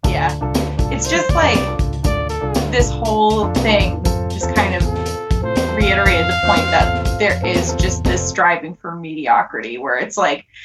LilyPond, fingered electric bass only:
\new Staff \with { instrumentName = "Fingered electric bass" } { \clef bass \time 4/4 \key f \major \tempo 4 = 120 d,8. c,16 d,8 c,8. r16 d,16 f,16 c,8 des,8 | d,8. c,16 d,8 c,8. r16 d,16 f,16 c,8 e,8 | f,8. e,16 f,8 e,8. r16 f,16 a,16 e,8 e,8 | f,8. e,16 f,8 e,8. r16 f,16 a,16 e,8 e,8 |
f,,8 r2. r8 | }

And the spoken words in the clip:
Yeah. It's just like this whole thing just kind of reiterated the point that there is just this striving for mediocrity where it's like